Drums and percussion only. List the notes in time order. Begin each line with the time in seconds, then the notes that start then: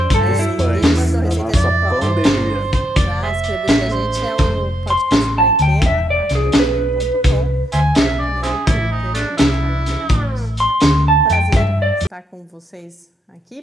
0.10 kick, closed hi-hat
0.59 closed hi-hat
0.83 snare, closed hi-hat
1.31 closed hi-hat
1.54 kick, closed hi-hat
2.01 closed hi-hat
2.24 snare, closed hi-hat
2.73 kick, closed hi-hat
2.96 kick, closed hi-hat
3.44 closed hi-hat
3.68 snare, closed hi-hat
4.15 snare, closed hi-hat
4.38 kick, snare, closed hi-hat
4.87 closed hi-hat
5.11 snare, closed hi-hat
5.59 closed hi-hat
5.82 kick, closed hi-hat
6.29 snare, closed hi-hat
6.52 snare, closed hi-hat
7.00 closed hi-hat
7.24 kick, snare, closed hi-hat
7.72 closed hi-hat
7.95 snare, closed hi-hat
8.44 snare, closed hi-hat
8.67 kick, closed hi-hat
9.15 snare, closed hi-hat
9.38 snare, closed hi-hat
9.86 snare, closed hi-hat
10.09 kick, closed hi-hat
10.57 closed hi-hat
10.80 snare, closed hi-hat
11.30 closed hi-hat
11.53 kick, closed hi-hat
12.01 closed hi-hat